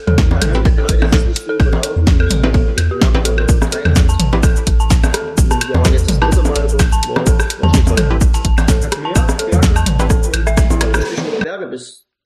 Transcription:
0.07 sub bass E2, synth bell A4, mid tom, ride
0.18 kick, snare, ride
0.31 low bongo
0.42 sub bass A1, synth bell A4, closed hi-hat, mid tom, ride, high woodblock
0.55 synth stab C4 E4 G4 B4, ride
0.65 kick, ride
0.78 synth bell A4
0.89 sub bass A1, kick, closed hi-hat, ride
1.02 low bongo, high woodblock
1.12 synth bell A4, kick, snare, ride
1.26 sub bass A1
1.36 closed hi-hat, ride
1.49 synth bell A4
1.60 sub bass A1, kick, ride, high woodblock
1.73 low bongo
1.83 synth bell A4, closed hi-hat, ride
1.96 sub bass E2
2.07 kick, snare, ride
2.20 synth bell A4, high woodblock
2.30 sub bass A1, closed hi-hat, mid tom, ride
2.43 synth stab C4 E4 G4 B4, snare, low bongo
2.54 synth bell A4, kick, ride
2.78 sub bass E2, snare, closed hi-hat, ride, high woodblock
2.91 synth bell G4
3.01 kick, snare, ride
3.15 sub bass A1, synth stab C4 E4 G4 B4, low bongo
3.25 synth bell A4, closed hi-hat, ride
3.38 high woodblock
3.49 sub bass A1, kick, ride, cabasa
3.62 cross-stick, low bongo, cabasa
3.72 synth bell A4, closed hi-hat, ride
3.85 sub bass E2, mid tom, ride, high woodblock
3.96 kick, snare, ride, cabasa
4.09 synth bell A5, cabasa
4.19 sub bass A1, closed hi-hat, mid tom, ride
4.33 synth stab C4 E4 G4 B4, ride, low bongo
4.43 synth bell A4, kick, ride, cabasa, high woodblock
4.56 cabasa
4.67 sub bass A1, kick, closed hi-hat, ride
4.80 synth bell A5, cabasa
4.90 kick, snare, ride, cabasa
5.03 sub bass A1, low bongo, cabasa, high woodblock
5.14 synth bell A4, cross-stick, closed hi-hat, ride
5.38 sub bass A1, kick, ride, cabasa
5.51 synth bell A5, cross-stick, cabasa
5.61 closed hi-hat, ride, high woodblock
5.74 sub bass E2, low bongo
5.85 synth bell A4, kick, snare, ride, cabasa
5.98 cabasa
6.08 sub bass A1, closed hi-hat, mid tom, ride
6.22 synth stab C4 E4 G4 B4, synth bell A5, snare, high woodblock
6.32 kick, ride, cabasa
6.45 low bongo, cabasa
6.56 sub bass A1, synth bell A4, snare, closed hi-hat, ride
6.69 cabasa
6.79 kick, snare, ride, cabasa, high woodblock
6.92 sub bass A1, synth bell A5, cabasa
7.03 closed hi-hat, ride
7.16 cross-stick, low bongo
7.26 sub bass A1, synth bell A4, kick, ride, cabasa
7.40 cross-stick, cabasa, high woodblock
7.50 closed hi-hat, ride
7.63 sub bass E2, synth bell A5, mid tom, ride
7.74 kick, snare, ride, cabasa
7.87 low bongo, cabasa
7.97 sub bass A1, synth bell A4, closed hi-hat, mid tom, ride, high woodblock
8.10 synth stab C4 E4 G4 B4
8.21 kick, ride, cabasa
8.34 synth bell A5, ride, cabasa
8.45 sub bass A1, kick, closed hi-hat
8.58 ride, low bongo, cabasa, high woodblock
8.68 synth bell A4, kick, snare, ride, cabasa
8.81 sub bass A1, cabasa
8.92 cross-stick, closed hi-hat, ride
9.05 synth bell A5
9.16 sub bass A1, kick, ride, cabasa, high woodblock
9.29 cross-stick, low bongo, cabasa
9.39 synth bell A4, closed hi-hat, ride
9.52 sub bass E2, mid tom, cabasa
9.63 kick, snare, ride, cabasa
9.76 synth bell A5, cabasa, high woodblock
9.86 sub bass A1, closed hi-hat, mid tom, ride
9.99 synth stab C4 E4 G4 B4, snare, low bongo, cabasa
10.10 synth bell A4, kick, cross-stick, ride, cabasa
10.23 cabasa
10.34 sub bass A1, closed hi-hat, ride, high woodblock
10.47 synth bell E5, cross-stick, cabasa
10.57 kick, cross-stick, snare, closed hi-hat, ride, cabasa
10.70 sub bass A1, synth bell E4, low bongo, cabasa
10.81 synth bell A4, cross-stick, snare, closed hi-hat, ride
10.94 synth bell A4, cross-stick, cabasa, high woodblock
11.04 sub bass A1, downlifter
11.18 low bongo
11.28 synth bell A4

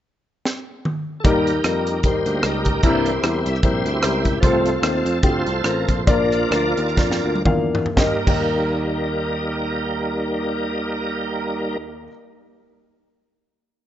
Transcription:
0.45 snare
0.85 mid tom
1.20 tonewheel organ G3 A4, upright piano G3
1.24 picked electric bass D#2, upright piano D#3 A#3 D#4 A#4, tonewheel organ A#3 D#4 G4 A#4, kick, closed hi-hat
1.47 closed hi-hat
1.64 picked electric bass F2, upright piano G3 A#3 D#4 A#4, cross-stick, closed hi-hat
1.87 closed hi-hat
2.03 picked electric bass D#2, upright piano G3 A#3 D#4 A#4, tonewheel organ D#4 G4 C5, kick, closed hi-hat
2.26 picked electric bass D2, tonewheel organ G3 A#3 D#4, closed hi-hat
2.43 picked electric bass C#2, upright piano G3 A#3 D#4 A#4, tonewheel organ D#4 G4 A#4, cross-stick, closed hi-hat
2.65 kick, closed hi-hat
2.83 picked electric bass C2, upright piano C3 G3 C4 E4 A#4, tonewheel organ E3 A#3 D4 E4 G4, kick, closed hi-hat
2.87 tonewheel organ C5
3.06 cross-stick, closed hi-hat
3.23 picked electric bass E2, upright piano G3 C4 E4 A#4, cross-stick, closed hi-hat
3.46 picked electric bass C2, tonewheel organ E5, closed hi-hat
3.55 cross-stick
3.63 picked electric bass A#1, upright piano G3 C4 E4 A#4, tonewheel organ E4 G4 C5, kick, closed hi-hat
3.86 picked electric bass D2, tonewheel organ E4 G4 C5, closed hi-hat
4.02 picked electric bass C#2, upright piano G3 C4 E4 A#4, cross-stick, closed hi-hat
4.25 kick, closed hi-hat
4.40 picked electric bass C2, upright piano C3 A3 C4 F4 C5, tonewheel organ F3 A3 C4 F4 A4, kick, closed hi-hat
4.66 cross-stick, closed hi-hat
4.82 picked electric bass D#2, upright piano A3 C4 F4 C5, cross-stick, closed hi-hat
5.05 picked electric bass F2, closed hi-hat
5.22 picked electric bass D2, upright piano A3 C4 F4 G4, tonewheel organ F4 A4 C5, kick, closed hi-hat
5.46 picked electric bass C2, closed hi-hat
5.64 picked electric bass A1, upright piano A3 C4 F4 C5, tonewheel organ A#4, cross-stick, closed hi-hat
5.88 picked electric bass A#1, tonewheel organ C5, kick, closed hi-hat
6.06 picked electric bass A#1, upright piano A#2 A#3 D4 F4 D5, tonewheel organ F3 A#3 D4 F4 A#4 D5, kick, closed hi-hat
6.32 cross-stick, closed hi-hat
6.51 picked electric bass D2, upright piano A#3 D4 F4 A#4, cross-stick, closed hi-hat
6.77 picked electric bass D#2, closed hi-hat
6.88 cross-stick
6.97 picked electric bass F2, upright piano A#3 D4 F4 D5, kick, snare
7.11 snare
7.25 picked electric bass D2
7.35 high tom
7.45 picked electric bass E2, upright piano A#3 D4 F4 F5, kick, mid tom
7.75 floor tom
7.86 floor tom
7.94 picked electric bass D#2, upright piano D#2 A#3 D#4 G4, tonewheel organ G3 A#3 D#4 A#4, kick, snare
8.00 upright piano D#5
8.24 picked electric bass D#2, upright piano D#2 A#3 D#4 G4, kick, crash
8.29 upright piano D#5

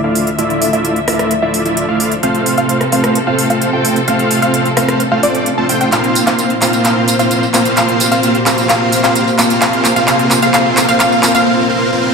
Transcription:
Already playing: string section D2 D3 F3 E5, riser
0.04 supersaw synth A3 E4 F4 D5 F5, synth pluck F5
0.15 open hi-hat
0.27 closed hi-hat
0.38 supersaw synth A3 E4 F4 D5 E5, synth pluck E5, closed hi-hat
0.50 closed hi-hat
0.62 open hi-hat
0.73 supersaw synth A3 E4 F4 D5 E5, synth pluck E5, closed hi-hat
0.85 closed hi-hat
0.96 closed hi-hat
1.08 supersaw synth A3 E4 F4 D5 E5, synth pluck E5, cross-stick, open hi-hat
1.19 cross-stick, closed hi-hat
1.31 closed hi-hat
1.42 supersaw synth A3 E4 F4 D5 E5, synth pluck E5
1.54 open hi-hat
1.65 supersaw synth A3 E4 F4 D5 E5, synth pluck E5, closed hi-hat
1.77 closed hi-hat
1.88 supersaw synth A3 E4 F4 D5 F5, synth pluck F5
2.00 open hi-hat
2.12 closed hi-hat
2.23 string section C3 C4 A4, supersaw synth A3 C4 F4 C5 F5, synth pluck F5, closed hi-hat
2.35 closed hi-hat
2.46 open hi-hat
2.58 supersaw synth A3 C4 F4 C5 F5, synth pluck F5, closed hi-hat
2.69 closed hi-hat
2.81 cross-stick, closed hi-hat
2.92 supersaw synth A3 C4 F4 C5 F5, synth pluck F5, open hi-hat
3.04 cross-stick, closed hi-hat
3.15 closed hi-hat
3.27 supersaw synth A3 C4 F4 C5 F5, synth pluck F5
3.39 open hi-hat
3.50 supersaw synth A3 C4 F4 C5 F5, synth pluck F5, closed hi-hat
3.62 closed hi-hat
3.73 supersaw synth A3 C4 F4 C5 G5, synth pluck G5
3.85 open hi-hat
3.96 closed hi-hat
4.08 supersaw synth A3 C4 F4 C5 F5, synth pluck F5, closed hi-hat
4.19 closed hi-hat
4.31 open hi-hat
4.42 supersaw synth A3 C4 F4 C5 F5, synth pluck F5, closed hi-hat
4.54 closed hi-hat
4.65 closed hi-hat
4.77 supersaw synth A3 C4 F4 C5 F5, synth pluck F5, cross-stick, open hi-hat
4.88 cross-stick, closed hi-hat
5.00 closed hi-hat
5.12 supersaw synth A3 C4 F4 C5 F5, synth pluck F5
5.23 supersaw synth A3 C4 F4 C5 D5, synth pluck D5, open hi-hat
5.35 closed hi-hat
5.46 closed hi-hat
5.58 supersaw synth A3 C4 F4 C5 A5, synth pluck A5
5.69 supersaw synth A3 C4 F4 C5 G5, synth pluck G5, open hi-hat
5.81 supersaw synth A3 C4 F4 C5 G5, synth pluck G5, closed hi-hat
5.92 string section A#2 A#3 C5, supersaw synth A#3 C4 F4 C5 F5, synth pluck F5, clap, closed hi-hat, tambourine
6.04 closed hi-hat
6.15 open hi-hat, tambourine
6.27 supersaw synth A#3 C4 F4 C5 F5, synth pluck F5, clap, closed hi-hat, tambourine
6.39 closed hi-hat, tambourine
6.50 closed hi-hat
6.62 supersaw synth A#3 C4 F4 C5 F5, synth pluck F5, clap, open hi-hat, tambourine
6.73 closed hi-hat, tambourine
6.85 supersaw synth A#3 C4 F4 C5 F5, synth pluck F5, clap, closed hi-hat, tambourine
7.08 open hi-hat, tambourine
7.19 supersaw synth A#3 C4 F4 C5 F5, synth pluck F5, closed hi-hat, tambourine
7.31 closed hi-hat, tambourine
7.43 tambourine
7.54 supersaw synth A#3 C4 F4 C5 F5, synth pluck F5, clap, open hi-hat, tambourine
7.65 closed hi-hat, tambourine
7.77 supersaw synth A#3 C4 F4 C5 F5, string section G4, synth pluck F5, clap, closed hi-hat, tambourine
7.88 closed hi-hat
8.00 open hi-hat, tambourine
8.12 supersaw synth A#3 C4 F4 C5 F5, synth pluck F5, closed hi-hat, tambourine
8.23 closed hi-hat, tambourine
8.35 closed hi-hat
8.46 supersaw synth A#3 C4 F4 C5 F5, synth pluck F5, clap, open hi-hat, tambourine
8.58 closed hi-hat, tambourine
8.69 supersaw synth A#3 C4 F4 C5 F5, synth pluck F5, clap, closed hi-hat, tambourine
8.92 open hi-hat, tambourine
9.04 supersaw synth A#3 C4 F4 C5 F5, synth pluck F5, clap, closed hi-hat, tambourine
9.15 closed hi-hat, tambourine
9.28 tambourine
9.39 supersaw synth A#3 C4 F4 C5 F5, synth pluck F5, clap, open hi-hat, tambourine
9.50 closed hi-hat, tambourine
9.62 string section C3 F4, supersaw synth A#3 C4 F4 C5 F5, synth pluck F5, clap, closed hi-hat, tambourine
9.73 closed hi-hat
9.85 clap, open hi-hat, tambourine
9.96 supersaw synth A#3 C4 F4 C5 F5, synth pluck F5, closed hi-hat, tambourine
10.08 supersaw synth A#3 C4 F4 C5 F5, synth pluck F5, clap, closed hi-hat, tambourine
10.19 closed hi-hat
10.31 clap, open hi-hat, tambourine
10.42 supersaw synth A#3 C4 F4 C5 F5, synth pluck F5, closed hi-hat, tambourine
10.54 supersaw synth A#3 C4 F4 C5 F5, synth pluck F5, clap, closed hi-hat, tambourine
10.77 clap, open hi-hat, tambourine
10.89 supersaw synth A#3 C4 F4 C5 F5, synth pluck F5, closed hi-hat, tambourine
11.00 supersaw synth A#3 C4 F4 C5 F5, synth pluck F5, clap, closed hi-hat, tambourine
11.12 tambourine
11.23 clap, open hi-hat, tambourine
11.35 supersaw synth A#3 C4 F4 C5 F5, synth pluck F5, closed hi-hat, tambourine
11.46 supersaw synth A#3 C4 F4 C5 F5
11.70 supersaw synth A#3 C4 F4 C5 F5
11.93 supersaw synth A#3 C4 F4 C5 F5

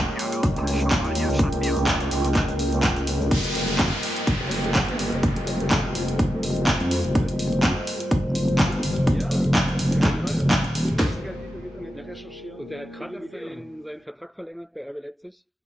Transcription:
Already playing: analog synth pad G#3 F4 C#5, ambient pad F4 A#4 D#5 G5
0.19 open hi-hat, shaker
0.32 closed hi-hat, shaker
0.43 kick, closed hi-hat, shaker
0.56 wobble bass C#2, closed hi-hat
0.67 open hi-hat, shaker
0.80 closed hi-hat, shaker
0.91 wobble bass D#2, kick, clap, closed hi-hat, shaker
1.04 closed hi-hat, shaker
1.15 open hi-hat, shaker
1.28 wobble bass C#2, shaker
1.39 kick, closed hi-hat, shaker
1.52 closed hi-hat
1.63 open hi-hat, shaker
1.76 wobble bass C#2, closed hi-hat, shaker
1.87 kick, clap, closed hi-hat, shaker
2.00 closed hi-hat, shaker
2.11 wobble bass C#2, open hi-hat, shaker
2.24 closed hi-hat, shaker
2.35 kick, clap, closed hi-hat, shaker
2.48 wobble bass C#2, closed hi-hat, shaker
2.59 open hi-hat, shaker
2.72 closed hi-hat, shaker
2.83 wobble bass C#2, kick, clap, closed hi-hat, shaker
2.96 closed hi-hat, shaker
3.07 open hi-hat, shaker
3.20 wobble bass C#2, shaker
3.31 wobble bass F1, analog synth pad G3 F4 C5, kick, closed hi-hat, crash, downlifter
3.44 closed hi-hat
3.55 open hi-hat
3.68 closed hi-hat
3.79 wobble bass F2, kick, clap, closed hi-hat
4.03 open hi-hat
4.16 closed hi-hat
4.27 kick, closed hi-hat
4.40 wobble bass F1
4.51 open hi-hat
4.64 closed hi-hat
4.75 wobble bass G1, kick, clap, closed hi-hat
4.88 closed hi-hat
4.99 open hi-hat
5.12 wobble bass F1, closed hi-hat
5.23 kick, closed hi-hat
5.36 closed hi-hat
5.47 open hi-hat
5.60 wobble bass F1, closed hi-hat
5.71 kick, clap, closed hi-hat
5.95 wobble bass F1, open hi-hat
6.08 closed hi-hat
6.19 kick, closed hi-hat
6.43 wobble bass F1, open hi-hat
6.56 closed hi-hat
6.67 kick, clap, closed hi-hat
6.80 wobble bass F2, closed hi-hat
6.91 open hi-hat
7.04 wobble bass F1, closed hi-hat
7.15 wobble bass F1, kick, closed hi-hat
7.28 closed hi-hat
7.39 open hi-hat
7.52 closed hi-hat
7.63 wobble bass F2, kick, clap, closed hi-hat
7.87 open hi-hat
8.00 closed hi-hat
8.11 kick, closed hi-hat
8.24 wobble bass F1
8.35 open hi-hat
8.48 closed hi-hat
8.59 wobble bass G1, kick, clap, closed hi-hat
8.72 closed hi-hat
8.83 open hi-hat
8.96 wobble bass F1, closed hi-hat
9.07 kick, closed hi-hat
9.20 closed hi-hat
9.31 open hi-hat
9.44 wobble bass F1, closed hi-hat
9.55 kick, clap, closed hi-hat
9.68 closed hi-hat
9.79 wobble bass F1, open hi-hat
9.92 closed hi-hat
10.03 wobble bass D#1, kick, clap, closed hi-hat
10.27 open hi-hat
10.40 wobble bass F1, closed hi-hat
10.51 kick, clap, closed hi-hat
10.64 wobble bass D#1, closed hi-hat
10.75 open hi-hat
10.88 closed hi-hat
10.99 wobble bass F1, analog synth pad G#3 F4 C5, ambient pad F4, kick, snare, clap, impact
11.07 ambient pad A#4
11.15 ambient pad D#5
11.21 ambient pad G#5

